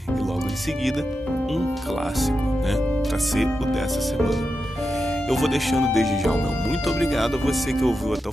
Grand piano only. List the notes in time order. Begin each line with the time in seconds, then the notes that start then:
0.08 C4
0.68 D4
1.27 C4
1.57 C4
1.86 D4
2.15 C4
2.74 D4
3.33 C4
3.62 C4
3.91 D4
4.19 A#3
4.78 D4
5.36 C4
5.65 C4
5.95 D4
6.25 A#3
6.83 D4
7.42 C4
7.72 C4
8.01 D4